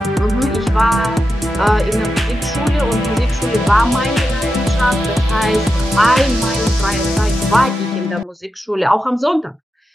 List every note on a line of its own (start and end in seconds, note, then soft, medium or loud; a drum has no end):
0.00 0.57 G3 medium
0.00 0.63 G3 medium
0.00 0.63 D4 medium
0.00 0.57 G4 loud
0.00 0.63 G4 medium
0.00 0.63 A4 medium
0.00 0.63 A#4 medium
0.00 riser medium
0.04 0.14 G2 medium
0.04 0.16 D3 medium
0.04 closed hi-hat soft
0.17 0.27 G1 loud
0.17 0.25 G4 loud
0.17 kick loud
0.17 closed hi-hat medium
0.29 0.39 G1 medium
0.29 0.34 G3 medium
0.29 closed hi-hat soft
0.42 0.52 D2 medium
0.42 0.50 D4 medium
0.42 open hi-hat loud
0.55 0.64 G1 medium
0.55 0.66 A#3 medium
0.55 closed hi-hat soft
0.67 0.77 C2 loud
0.67 0.84 E3 medium
0.67 0.75 G3 medium
0.67 7.63 C4 medium
0.67 0.84 E4 medium
0.67 7.63 C5 medium
0.67 7.63 D5 medium
0.67 7.63 E5 medium
0.67 7.63 G5 medium
0.67 kick loud
0.67 closed hi-hat medium
0.80 0.89 C2 medium
0.80 0.87 G3 medium
0.80 closed hi-hat soft
0.92 1.02 C2 loud
0.92 1.26 E3 medium
0.92 1.04 G3 medium
0.92 1.26 E4 medium
0.92 open hi-hat loud
1.05 1.14 C2 medium
1.05 closed hi-hat soft
1.17 1.27 C2 loud
1.17 1.22 E4 medium
1.17 kick loud
1.17 closed hi-hat medium
1.30 1.39 C2 medium
1.30 1.37 A#3 medium
1.30 closed hi-hat soft
1.42 1.52 C2 medium
1.42 1.65 E3 medium
1.42 1.47 E4 medium
1.42 1.65 E4 medium
1.42 open hi-hat loud
1.55 1.64 C2 medium
1.55 1.65 G3 medium
1.55 closed hi-hat soft
1.67 1.77 C2 loud
1.67 1.84 E3 medium
1.67 1.75 G3 medium
1.67 1.84 E4 loud
1.67 kick loud
1.67 closed hi-hat medium
1.80 1.89 C2 medium
1.80 1.87 G3 medium
1.80 closed hi-hat soft
1.92 2.02 C2 medium
1.92 2.26 E3 medium
1.92 2.04 G3 medium
1.92 2.26 E4 medium
1.92 open hi-hat loud
2.05 2.14 C2 medium
2.05 closed hi-hat soft
2.17 2.27 G1 loud
2.17 2.22 E4 medium
2.17 kick loud
2.17 clap loud
2.17 closed hi-hat medium
2.30 2.39 C2 medium
2.30 2.37 A#3 medium
2.30 closed hi-hat soft
2.42 2.52 C2 medium
2.42 2.65 E3 medium
2.42 2.47 E4 medium
2.42 2.65 E4 medium
2.42 open hi-hat loud
2.55 2.64 C2 medium
2.55 2.65 G3 medium
2.55 closed hi-hat soft
2.67 2.77 C2 loud
2.67 2.84 E3 medium
2.67 2.75 G3 medium
2.67 2.84 E4 medium
2.67 kick loud
2.67 closed hi-hat medium
2.80 2.89 C2 medium
2.80 2.87 G3 medium
2.80 closed hi-hat soft
2.92 3.02 C2 medium
2.92 3.26 E3 medium
2.92 3.04 G3 medium
2.92 3.26 E4 medium
2.92 open hi-hat loud
3.05 3.14 C2 medium
3.05 closed hi-hat soft
3.17 3.27 C2 loud
3.17 3.22 E4 loud
3.17 kick loud
3.17 closed hi-hat medium
3.30 3.39 C2 medium
3.30 3.37 A#3 medium
3.30 closed hi-hat soft
3.42 3.52 C2 medium
3.42 3.65 E3 medium
3.42 3.65 E4 medium
3.42 3.47 E4 medium
3.42 open hi-hat loud
3.55 3.64 C2 medium
3.55 3.65 G3 medium
3.55 closed hi-hat soft
3.67 3.77 C2 loud
3.67 3.84 E3 medium
3.67 3.75 G3 medium
3.67 3.84 E4 loud
3.67 kick loud
3.67 closed hi-hat medium
3.80 3.89 C2 medium
3.80 3.87 G3 medium
3.80 closed hi-hat soft
3.92 4.02 C2 medium
3.92 4.26 E3 medium
3.92 4.04 G3 medium
3.92 4.26 E4 medium
3.92 open hi-hat loud
4.05 4.14 C2 medium
4.05 closed hi-hat soft
4.17 4.27 G1 loud
4.17 4.22 E4 medium
4.17 kick loud
4.17 clap loud
4.17 closed hi-hat medium
4.30 4.39 C2 medium
4.30 4.37 A#3 medium
4.30 closed hi-hat soft
4.42 4.52 C2 medium
4.42 4.65 E3 medium
4.42 4.65 E4 medium
4.42 4.47 E4 medium
4.42 open hi-hat loud
4.55 4.64 C2 medium
4.55 4.65 G3 medium
4.55 closed hi-hat soft
4.67 4.77 C2 loud
4.67 4.84 E3 medium
4.67 4.84 E4 medium
4.67 kick loud
4.67 closed hi-hat medium
4.80 4.89 C2 medium
4.80 4.87 G3 medium
4.80 closed hi-hat soft
4.92 5.02 C2 loud
4.92 5.15 E3 medium
4.92 5.04 G3 medium
4.92 5.15 E4 medium
4.92 open hi-hat loud
5.04 5.14 C2 medium
5.04 closed hi-hat soft
5.17 5.27 C2 loud
5.17 5.34 E3 medium
5.17 5.25 G3 medium
5.17 5.34 E4 loud
5.17 kick loud
5.17 closed hi-hat medium
5.29 5.39 C2 medium
5.29 5.37 G3 medium
5.29 closed hi-hat soft
5.42 5.52 C2 medium
5.42 5.65 E3 medium
5.42 5.54 G3 medium
5.42 5.65 E4 medium
5.42 open hi-hat medium
5.54 5.64 C2 medium
5.54 closed hi-hat soft
5.67 5.77 C2 loud
5.67 5.84 E3 medium
5.67 5.75 G3 medium
5.67 5.84 E4 loud
5.67 kick loud
5.67 closed hi-hat medium
5.79 5.89 C2 medium
5.79 5.87 G3 medium
5.79 closed hi-hat soft
5.92 6.02 C2 loud
5.92 6.15 E3 medium
5.92 6.04 G3 medium
5.92 6.15 E4 loud
5.92 open hi-hat loud
6.04 6.14 C2 medium
6.04 closed hi-hat soft
6.17 6.27 G1 loud
6.17 6.34 E3 medium
6.17 6.25 G3 medium
6.17 6.34 E4 loud
6.17 kick loud
6.17 clap loud
6.17 closed hi-hat medium
6.30 6.39 C2 medium
6.30 6.37 G3 medium
6.30 closed hi-hat soft
6.42 6.52 C2 loud
6.42 6.65 E3 medium
6.42 6.53 G3 medium
6.42 6.65 E4 medium
6.42 open hi-hat loud
6.54 6.64 C2 medium
6.54 closed hi-hat soft
6.67 6.77 C2 loud
6.67 6.84 E3 medium
6.67 6.75 G3 medium
6.67 6.84 E4 medium
6.67 kick loud
6.67 closed hi-hat medium
6.79 6.89 C2 medium
6.79 6.87 G3 medium
6.79 closed hi-hat soft
6.92 7.02 C2 loud
6.92 7.09 E3 medium
6.92 7.00 G3 medium
6.92 7.09 E4 loud
6.92 open hi-hat medium
7.04 7.14 C2 medium
7.04 7.12 G3 medium
7.04 closed hi-hat medium
7.17 7.27 C2 loud
7.17 7.34 E3 medium
7.17 7.25 G3 medium
7.17 7.34 E4 loud
7.17 kick loud
7.17 closed hi-hat medium
7.30 7.39 C2 medium
7.30 7.37 G3 medium
7.30 closed hi-hat soft
7.42 7.52 C2 loud
7.42 7.59 E3 medium
7.42 7.50 G3 medium
7.42 7.59 E4 loud
7.42 open hi-hat loud
7.55 7.64 C2 medium
7.55 7.62 G3 medium
7.55 closed hi-hat soft
7.67 7.75 G3 medium
7.80 7.87 G3 medium
7.92 8.00 G3 medium
8.05 8.12 G3 medium
8.17 8.23 G3 medium